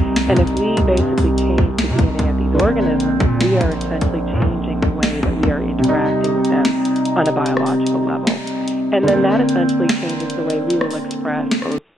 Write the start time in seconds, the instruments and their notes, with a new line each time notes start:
Already playing: 808-style bass C2, felt piano C3 G3 D#4
0.16 snare, closed hi-hat
0.27 808-style bass C3
0.36 808-style bass C2, kick, closed hi-hat
0.47 closed hi-hat
0.57 closed hi-hat
0.77 808-style bass C2, closed hi-hat
0.97 808-style bass G2, closed hi-hat
1.18 808-style bass C2, open hi-hat
1.38 closed hi-hat
1.58 808-style bass C2, kick
1.78 snare, closed hi-hat
1.89 808-style bass C3
1.99 808-style bass C2, kick, closed hi-hat
2.19 808-style bass C2, closed hi-hat
2.54 felt piano D3
2.59 808-style bass A#1, felt piano A#3, kick, closed hi-hat
2.65 felt piano C4
3.00 closed hi-hat
3.20 808-style bass A#2, kick, closed hi-hat
3.41 snare, closed hi-hat
3.61 808-style bass A#1, kick, closed hi-hat
3.72 closed hi-hat
3.81 closed hi-hat
4.01 808-style bass A#1, closed hi-hat
4.32 808-style bass A#2
4.42 808-style bass A#1
4.82 808-style bass A#1, kick
5.03 snare
5.23 808-style bass A#1, kick
5.43 808-style bass A#1, kick
5.79 felt piano C3
5.84 felt piano G3, closed hi-hat
5.89 felt piano D#4
6.24 closed hi-hat
6.45 closed hi-hat
6.65 snare, closed hi-hat
6.85 closed hi-hat
6.96 closed hi-hat
7.05 closed hi-hat
7.26 closed hi-hat
7.46 closed hi-hat
7.57 cross-stick
7.66 open hi-hat
7.87 closed hi-hat
8.27 snare, closed hi-hat
8.47 closed hi-hat
8.68 closed hi-hat
9.03 felt piano D3
9.08 felt piano A#3, closed hi-hat
9.13 felt piano C4
9.49 closed hi-hat
9.69 closed hi-hat
9.89 snare, closed hi-hat
10.09 closed hi-hat
10.20 closed hi-hat
10.30 closed hi-hat
10.50 closed hi-hat
10.70 closed hi-hat
10.81 cross-stick
10.91 open hi-hat
11.11 closed hi-hat
11.51 snare, closed hi-hat
11.62 cross-stick
11.72 closed hi-hat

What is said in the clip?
And if we basically change the DNA of these organisms, we are essentially changing the way that we are interacting with them on a biological level. And then that essentially changes the way we will express both